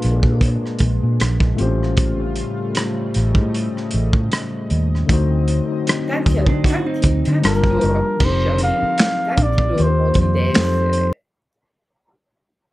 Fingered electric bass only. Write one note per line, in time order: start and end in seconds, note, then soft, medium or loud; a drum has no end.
0.05 0.21 A#1 medium
0.24 0.56 A#2 medium
0.81 0.98 A#1 medium
1.03 1.17 A#2 medium
1.21 1.53 A#1 medium
1.60 2.41 A1 medium
3.16 3.37 A1 medium
3.36 3.68 A2 medium
3.94 4.11 A1 medium
4.14 4.28 A2 medium
4.71 5.03 D#2 medium
5.10 5.59 D2 medium
6.27 6.49 D2 medium
6.48 6.79 D3 medium
7.05 7.22 D2 medium
7.27 7.41 D3 medium
7.45 7.76 G1 medium
7.84 8.00 F#1 medium
8.21 8.70 F1 loud
8.83 muted fingered electric bass stroke soft
9.39 9.70 A#1 medium
9.80 10.10 D#2 medium
10.16 10.48 F2 medium
10.57 11.13 F2 medium